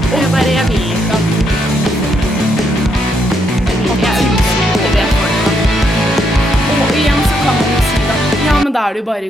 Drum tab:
CC |----------------|----------------|----------------|x---------------|
HH |o-o-o-o-o-o-o-o-|o-o-o-o-o-o-o-o-|o-o-o-o---------|----o---o---o---|
SD |----o-------o---|----o-------o---|----o---o-o-o-o-|----o-------o---|
BD |o------oo------o|o------oo------o|o------oo-------|o-----o-o-----o-|

CC |----------------|----------------|
HH |o---o---o---o---|o---o---o---o---|
SD |----o-------o---|----o-------o---|
BD |o-----o-o-----o-|o-----o-o-----o-|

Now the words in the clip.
Og jeg bare, jeg vil ikke at mine potensielle barn skulle ha Jeg, vil, jeg ønsker ikke det det. for det, da. Og igjen så kan man jo si da Ja, men da er det jo bare